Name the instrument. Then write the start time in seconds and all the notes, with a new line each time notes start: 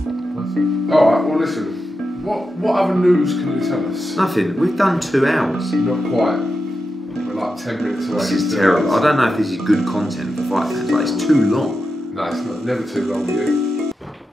kalimba
0.06 B3
0.24 B3
0.38 F#3
0.56 D4
0.89 E4
1.03 E4
1.99 B3
2.64 B3
2.82 B3
2.96 F#3
3.15 D4
3.47 E4
3.61 E4
4.58 B3
5.22 B3
5.41 B3
5.54 F#3
5.73 D4
6.05 E4
6.19 E4
7.16 B3
7.80 B3
7.98 B3
8.12 F#3
8.31 D4
8.63 E4
8.77 E4
9.60 F#3
9.73 B3
10.38 B3
10.56 B3
10.70 F#4
10.89 D4
11.21 E4
11.35 E4
12.32 B3
12.96 B3
13.15 B3
13.28 F#4
13.47 D4
13.79 E4